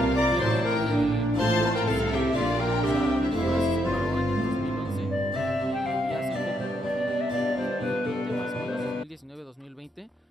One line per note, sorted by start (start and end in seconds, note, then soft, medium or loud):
0.00 0.40 C2 medium
0.00 0.37 C3 medium
0.00 0.40 C3 medium
0.00 1.32 A#3 medium
0.00 1.33 D4 medium
0.00 0.39 F4 medium
0.00 1.34 F4 medium
0.00 0.15 A#4 medium
0.00 0.17 F5 medium
0.15 0.39 D5 medium
0.15 0.25 A#5 medium
0.15 0.40 D6 loud
0.39 0.89 A1 medium
0.39 0.89 A2 medium
0.39 0.86 A2 medium
0.39 0.89 E4 medium
0.39 0.63 C5 loud
0.39 0.65 A5 medium
0.39 0.49 C6 loud
0.64 0.88 A#4 medium
0.64 0.90 G5 medium
0.64 0.89 A#5 medium
0.89 1.37 A#1 medium
0.89 1.37 A#2 medium
0.89 1.34 A#2 medium
0.89 1.38 D4 medium
1.34 1.86 A1 medium
1.34 1.86 A2 medium
1.34 2.31 C4 medium
1.34 2.32 F4 medium
1.34 1.87 F4 medium
1.34 1.76 C5 loud
1.38 1.83 A2 medium
1.38 1.73 A5 loud
1.38 1.73 C6 loud
1.75 1.89 A#4 medium
1.75 1.87 G5 medium
1.75 1.81 A#5 medium
1.87 2.35 C2 medium
1.87 2.35 C3 medium
1.87 2.32 C3 medium
1.87 2.36 E4 medium
1.87 2.11 A4 medium
1.87 2.12 F5 medium
1.87 1.95 A5 loud
2.11 2.35 G4 medium
2.11 2.16 A4 medium
2.11 2.37 E5 medium
2.11 2.20 G5 medium
2.32 2.84 A#1 medium
2.32 2.84 A#2 medium
2.32 2.82 A#3 medium
2.32 2.82 D4 medium
2.32 3.35 D4 medium
2.32 2.83 F4 medium
2.32 2.61 F4 medium
2.36 2.82 A#2 medium
2.36 2.61 D5 medium
2.36 2.60 F5 medium
2.59 2.85 A#4 medium
2.59 2.86 G5 medium
2.59 2.85 A#5 loud
2.83 3.35 C2 medium
2.83 3.35 C3 medium
2.83 3.32 C3 medium
2.83 3.31 C4 medium
2.83 3.34 E4 soft
2.83 3.21 G4 medium
2.83 3.22 E5 medium
2.83 3.23 G5 medium
3.21 3.27 E4 medium
3.21 3.28 C5 medium
3.21 3.34 E5 medium
3.31 3.81 A3 medium
3.31 3.82 C4 medium
3.31 5.11 C4 medium
3.31 3.84 E4 medium
3.31 5.30 F4 medium
3.35 3.84 F1 medium
3.35 3.84 F2 medium
3.35 3.81 F2 medium
3.35 3.84 C5 medium
3.35 3.84 E5 loud
3.85 4.35 G1 medium
3.85 4.36 G2 medium
3.85 4.32 G2 medium
3.85 4.83 F4 medium
3.85 4.83 C5 medium
3.85 4.85 F5 medium
4.35 4.85 A1 medium
4.35 4.81 A2 medium
4.35 4.86 A2 medium
4.85 5.35 G1 medium
4.85 5.35 G2 medium
4.85 5.31 G2 medium
5.10 5.37 D5 medium
5.32 5.57 C3 soft
5.32 5.43 C3 soft
5.32 5.59 G3 soft
5.32 6.29 C4 soft
5.32 5.60 C4 soft
5.32 6.30 G4 soft
5.32 5.59 G4 soft
5.32 5.72 E5 medium
5.60 5.82 C3 soft
5.60 5.68 C3 soft
5.60 5.83 G3 soft
5.60 5.84 C4 soft
5.60 5.84 G4 soft
5.74 5.87 G5 medium
5.84 5.92 C3 soft
5.84 6.07 C3 soft
5.84 6.08 G3 soft
5.84 6.09 C4 soft
5.84 6.08 G4 soft
5.84 6.12 F5 medium
6.09 6.17 C3 soft
6.09 6.31 C3 soft
6.09 6.32 G3 soft
6.09 6.34 C4 soft
6.09 6.33 G4 soft
6.09 6.37 E5 medium
6.30 6.42 B2 soft
6.30 6.56 B2 soft
6.30 6.58 G3 soft
6.30 7.28 D4 soft
6.30 7.28 G4 soft
6.30 6.58 G4 soft
6.35 6.59 D4 soft
6.35 6.58 D5 medium
6.58 6.66 B2 soft
6.58 6.81 B2 soft
6.58 6.82 G3 soft
6.58 6.83 D4 soft
6.58 6.82 G4 soft
6.58 6.65 C5 medium
6.83 6.91 B2 soft
6.83 7.05 B2 soft
6.83 7.06 G3 soft
6.83 7.07 D4 soft
6.83 7.07 G4 soft
6.83 7.22 D5 medium
7.07 7.15 B2 soft
7.07 7.30 B2 soft
7.07 7.30 G3 soft
7.07 7.31 D4 soft
7.07 7.32 G4 soft
7.20 7.31 E5 medium
7.29 7.40 B2 soft
7.29 7.54 B2 soft
7.29 7.55 G3 soft
7.29 7.56 D4 soft
7.29 9.04 F4 soft
7.29 7.56 F4 soft
7.29 9.04 G4 soft
7.29 7.56 D5 medium
7.56 7.64 B2 soft
7.56 7.79 B2 soft
7.56 7.79 G3 soft
7.56 7.80 D4 soft
7.56 7.80 F4 soft
7.56 7.80 C5 medium
7.81 7.89 B2 soft
7.81 8.03 B2 soft
7.81 8.04 G3 soft
7.81 8.05 D4 soft
7.81 8.04 F4 soft
7.81 8.07 B4 medium
8.05 8.27 B2 soft
8.05 8.13 B2 soft
8.05 8.28 G3 soft
8.05 8.29 D4 soft
8.05 8.29 F4 soft
8.05 8.30 A4 medium
8.29 8.52 B2 soft
8.29 8.38 B2 soft
8.29 8.52 G3 soft
8.29 8.54 D4 soft
8.29 8.53 F4 soft
8.29 8.69 B4 medium
8.53 8.77 B2 soft
8.53 8.63 B2 soft
8.53 8.77 G3 soft
8.53 8.78 D4 soft
8.53 8.78 F4 soft
8.68 8.81 C5 medium
8.78 9.01 B2 soft
8.78 8.87 B2 soft
8.78 9.02 G3 soft
8.78 9.03 D4 soft
8.78 9.02 F4 soft
8.78 9.04 B4 medium